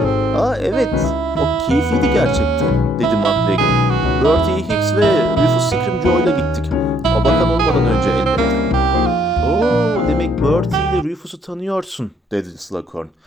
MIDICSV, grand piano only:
0, 0, Header, 1, 2, 480
1, 0, Start_track
1, 0, Tempo, 334262
1, 52, Time_signature, 3, 2, 24, 8
1, 15829, End_track
2, 0, Start_track
2, 0, Title_t, "Grand piano"
2, 0, Program_c, 0, 0
2, 0, Note_on_c, 0, 60, 53
2, 0, Note_on_c, 0, 63, 51
2, 0, Note_on_c, 0, 66, 55
2, 0, Note_on_c, 0, 68, 57
2, 0, Note_on_c, 0, 69, 70
2, 497, Note_off_c, 0, 68, 0
2, 500, Note_off_c, 0, 60, 0
2, 504, Note_off_c, 0, 63, 0
2, 504, Note_off_c, 0, 66, 0
2, 511, Note_off_c, 0, 69, 0
2, 1324, Note_on_c, 0, 51, 67
2, 1327, Note_on_c, 0, 56, 58
2, 1336, Note_on_c, 0, 61, 61
2, 1337, Note_on_c, 0, 66, 56
2, 1345, Note_on_c, 0, 71, 74
2, 1475, Note_off_c, 0, 51, 0
2, 1476, Note_off_c, 0, 56, 0
2, 1481, Note_off_c, 0, 61, 0
2, 1481, Note_off_c, 0, 66, 0
2, 1486, Note_off_c, 0, 71, 0
2, 2751, Note_on_c, 0, 51, 60
2, 2761, Note_on_c, 0, 56, 61
2, 2762, Note_on_c, 0, 61, 58
2, 2770, Note_on_c, 0, 71, 71
2, 2772, Note_on_c, 0, 66, 54
2, 3369, Note_off_c, 0, 51, 0
2, 3374, Note_off_c, 0, 56, 0
2, 3374, Note_off_c, 0, 61, 0
2, 3378, Note_off_c, 0, 71, 0
2, 3379, Note_off_c, 0, 66, 0
2, 3728, Note_on_c, 0, 51, 62
2, 3730, Note_on_c, 0, 56, 59
2, 3747, Note_on_c, 0, 66, 56
2, 3749, Note_on_c, 0, 61, 61
2, 3750, Note_on_c, 0, 71, 71
2, 4336, Note_off_c, 0, 51, 0
2, 4337, Note_off_c, 0, 56, 0
2, 4346, Note_off_c, 0, 66, 0
2, 4347, Note_off_c, 0, 61, 0
2, 4347, Note_off_c, 0, 71, 0
2, 5152, Note_on_c, 0, 51, 64
2, 5158, Note_on_c, 0, 56, 58
2, 5169, Note_on_c, 0, 61, 57
2, 5169, Note_on_c, 0, 66, 58
2, 5179, Note_on_c, 0, 71, 72
2, 5767, Note_off_c, 0, 51, 0
2, 5770, Note_off_c, 0, 56, 0
2, 5775, Note_off_c, 0, 61, 0
2, 5775, Note_off_c, 0, 66, 0
2, 5780, Note_off_c, 0, 71, 0
2, 5804, Note_on_c, 0, 51, 49
2, 5805, Note_on_c, 0, 56, 49
2, 5816, Note_on_c, 0, 61, 50
2, 5824, Note_on_c, 0, 71, 63
2, 5829, Note_on_c, 0, 66, 53
2, 6527, Note_off_c, 0, 51, 0
2, 6528, Note_off_c, 0, 56, 0
2, 6533, Note_off_c, 0, 61, 0
2, 6537, Note_off_c, 0, 71, 0
2, 6540, Note_off_c, 0, 66, 0
2, 7219, Note_on_c, 0, 52, 63
2, 7232, Note_on_c, 0, 66, 55
2, 7233, Note_on_c, 0, 56, 57
2, 7237, Note_on_c, 0, 61, 52
2, 7246, Note_on_c, 0, 70, 66
2, 7954, Note_off_c, 0, 52, 0
2, 7960, Note_off_c, 0, 66, 0
2, 7961, Note_off_c, 0, 56, 0
2, 7963, Note_off_c, 0, 61, 0
2, 7967, Note_off_c, 0, 70, 0
2, 8675, Note_on_c, 0, 52, 60
2, 8686, Note_on_c, 0, 63, 58
2, 8688, Note_on_c, 0, 58, 55
2, 8700, Note_on_c, 0, 68, 59
2, 8703, Note_on_c, 0, 71, 62
2, 8953, Note_off_c, 0, 52, 0
2, 8958, Note_off_c, 0, 63, 0
2, 8959, Note_off_c, 0, 58, 0
2, 8965, Note_off_c, 0, 68, 0
2, 8967, Note_off_c, 0, 71, 0
2, 9641, Note_on_c, 0, 51, 66
2, 9654, Note_on_c, 0, 61, 58
2, 9656, Note_on_c, 0, 56, 58
2, 9660, Note_on_c, 0, 66, 52
2, 9660, Note_on_c, 0, 73, 69
2, 9916, Note_off_c, 0, 51, 0
2, 9922, Note_off_c, 0, 61, 0
2, 9923, Note_off_c, 0, 56, 0
2, 9925, Note_off_c, 0, 66, 0
2, 9925, Note_off_c, 0, 73, 0
2, 10431, Note_on_c, 0, 52, 77
2, 10440, Note_on_c, 0, 63, 72
2, 10442, Note_on_c, 0, 58, 68
2, 10449, Note_on_c, 0, 68, 73
2, 10455, Note_on_c, 0, 71, 87
2, 10581, Note_off_c, 0, 52, 0
2, 10586, Note_off_c, 0, 63, 0
2, 10587, Note_off_c, 0, 58, 0
2, 10590, Note_off_c, 0, 68, 0
2, 10593, Note_off_c, 0, 71, 0
2, 11091, Note_on_c, 0, 51, 65
2, 11093, Note_on_c, 0, 56, 56
2, 11093, Note_on_c, 0, 61, 57
2, 11103, Note_on_c, 0, 66, 57
2, 11108, Note_on_c, 0, 70, 76
2, 11361, Note_off_c, 0, 51, 0
2, 11362, Note_off_c, 0, 56, 0
2, 11362, Note_off_c, 0, 61, 0
2, 11367, Note_off_c, 0, 66, 0
2, 11369, Note_off_c, 0, 70, 0
2, 12035, Note_on_c, 0, 55, 67
2, 12041, Note_on_c, 0, 60, 54
2, 12047, Note_on_c, 0, 61, 58
2, 12052, Note_on_c, 0, 64, 56
2, 12054, Note_on_c, 0, 70, 69
2, 12764, Note_off_c, 0, 55, 0
2, 12767, Note_off_c, 0, 60, 0
2, 12770, Note_off_c, 0, 61, 0
2, 12772, Note_off_c, 0, 64, 0
2, 12774, Note_off_c, 0, 70, 0
2, 12825, Note_on_c, 0, 53, 67
2, 12832, Note_on_c, 0, 58, 65
2, 12839, Note_on_c, 0, 63, 59
2, 12843, Note_on_c, 0, 72, 75
2, 12844, Note_on_c, 0, 68, 60
2, 12981, Note_off_c, 0, 53, 0
2, 12983, Note_off_c, 0, 58, 0
2, 12987, Note_off_c, 0, 63, 0
2, 12989, Note_off_c, 0, 72, 0
2, 12990, Note_off_c, 0, 68, 0
2, 14293, Note_on_c, 0, 58, 54
2, 14296, Note_on_c, 0, 53, 54
2, 14304, Note_on_c, 0, 63, 54
2, 14306, Note_on_c, 0, 68, 55
2, 14307, Note_on_c, 0, 72, 68
2, 14901, Note_off_c, 0, 58, 0
2, 14903, Note_off_c, 0, 53, 0
2, 14907, Note_off_c, 0, 63, 0
2, 14908, Note_off_c, 0, 68, 0
2, 14908, Note_off_c, 0, 72, 0
2, 14939, Note_on_c, 0, 51, 58
2, 14944, Note_on_c, 0, 56, 50
2, 14944, Note_on_c, 0, 62, 54
2, 14951, Note_on_c, 0, 67, 52
2, 14959, Note_on_c, 0, 70, 63
2, 15211, Note_off_c, 0, 51, 0
2, 15213, Note_off_c, 0, 56, 0
2, 15213, Note_off_c, 0, 62, 0
2, 15216, Note_off_c, 0, 67, 0
2, 15221, Note_off_c, 0, 70, 0
2, 15829, End_track
0, 0, End_of_file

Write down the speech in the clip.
Aa evet, o keyifliydi gerçekten, dedi McLagan. Bertie Hicks ve Rufus Scrimgeour ile gittik. O bakan olmadan önce elbette. Oo, demek Bertie ile Rufus'u tanıyorsun, dedi Slughorn,